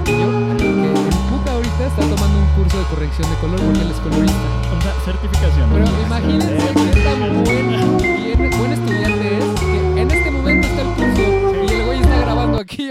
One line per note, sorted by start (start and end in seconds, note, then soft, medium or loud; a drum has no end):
0.06 0.57 A#2 medium
0.06 0.61 G#4 medium
0.06 kick soft
0.06 hi-hat pedal soft
0.06 ride medium
0.59 1.10 C3 medium
0.59 1.41 G3 medium
0.59 1.41 A#3 medium
0.59 1.41 D#4 medium
0.59 1.09 G4 medium
0.59 kick soft
0.59 ride medium
0.94 snare soft
1.11 1.63 C2 medium
1.11 kick soft
1.11 hi-hat pedal medium
1.11 ride medium
1.47 ride soft
1.64 2.16 D#2 medium
1.64 kick soft
1.64 ride medium
2.00 snare medium
2.17 2.69 D2 medium
2.17 kick soft
2.17 hi-hat pedal medium
2.17 ride medium
2.70 3.21 C2 medium
2.70 kick soft
2.70 ride medium
3.23 3.74 G1 medium
3.23 kick soft
3.23 hi-hat pedal soft
3.23 ride medium
3.57 3.74 G3 medium
3.57 3.75 A#3 medium
3.57 3.75 D#4 medium
3.57 ride soft
3.75 4.26 A1 medium
3.75 kick soft
3.75 ride medium
4.11 4.27 G3 medium
4.11 4.27 A#3 medium
4.11 4.28 D#4 medium
4.11 snare soft
4.27 4.80 A#1 medium
4.27 kick soft
4.27 hi-hat pedal medium
4.27 ride medium
4.63 ride soft
4.81 5.32 C2 medium
4.81 kick soft
4.81 ride medium
5.33 5.85 D2 medium
5.33 kick soft
5.33 hi-hat pedal medium
5.33 ride medium
5.70 5.85 G3 medium
5.70 5.86 A#3 medium
5.70 5.86 D#4 medium
5.86 6.38 D#2 medium
5.86 kick soft
5.86 ride medium
6.22 6.89 G3 medium
6.22 6.90 A#3 medium
6.22 6.90 D#4 medium
6.39 6.91 G2 medium
6.39 hi-hat pedal medium
6.58 snare medium
6.76 snare medium
6.93 7.44 G#2 medium
6.93 7.43 G#4 loud
6.93 kick medium
6.93 crash medium
7.29 7.44 F#3 medium
7.29 7.45 C4 medium
7.29 7.45 D#4 medium
7.45 7.97 A#2 medium
7.45 kick soft
7.45 hi-hat pedal medium
7.45 ride medium
7.49 8.02 F#4 medium
7.82 7.97 F#3 medium
7.82 7.97 C4 medium
7.82 7.98 D#4 medium
7.82 ride soft
7.99 8.50 C3 medium
7.99 kick soft
7.99 ride medium
8.04 8.19 F4 medium
8.34 kick soft
8.39 8.91 F4 medium
8.52 9.03 A#2 medium
8.52 kick soft
8.52 hi-hat pedal medium
8.52 ride medium
8.87 9.07 D#4 medium
8.87 ride soft
9.04 9.55 G#2 medium
9.04 kick soft
9.04 ride medium
9.09 9.55 G#4 medium
9.40 snare soft
9.56 10.08 D#2 medium
9.56 kick soft
9.56 hi-hat pedal soft
9.56 ride medium
9.62 10.08 F#4 medium
10.09 10.60 C2 medium
10.09 kick soft
10.09 ride medium
10.13 10.28 F4 medium
10.45 10.61 F#3 medium
10.45 10.61 C4 medium
10.45 10.61 D#4 medium
10.49 10.96 F4 medium
10.63 11.14 G#1 medium
10.63 kick soft
10.63 hi-hat pedal medium
10.63 ride medium
10.98 11.14 G3 medium
10.98 11.14 B3 medium
10.98 11.16 D#4 medium
10.98 11.14 F4 medium
10.98 11.14 A#4 medium
10.98 ride soft
11.15 11.48 G1 medium
11.15 11.71 G4 medium
11.15 kick soft
11.15 ride medium
11.50 11.59 G1 soft
11.68 12.19 A1 medium
11.68 12.06 F4 medium
11.68 kick soft
11.68 hi-hat pedal medium
11.68 ride medium
12.04 12.58 D4 medium
12.04 kick medium
12.04 ride medium
12.20 12.58 B1 medium